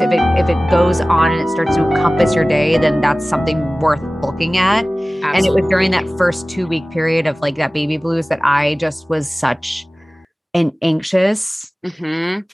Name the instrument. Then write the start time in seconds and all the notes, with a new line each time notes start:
grand piano
Already playing: A3 B3 F#4 F#5
0.18 E1 E2 G5
0.68 G3 B3 E4 A5
1.18 G3 B3 E4 B5
1.66 G1 G2 G3 B3 E4 G5
1.91 F#5
2.17 A1 A2 F#3 C4 E5
2.21 F#4
2.74 B1 B2 A3 B3 F#4 D#5
3.34 E1 E2 E5
4.02 G3 B3 G4
4.71 G3 B3 G4
5.36 E2 B2 G3 B3 E4 G4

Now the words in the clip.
If it if it goes on and it starts to encompass your day, then that's something worth looking at. And it was during that first two week period of like that baby blues that I just was such an anxious, Mhm.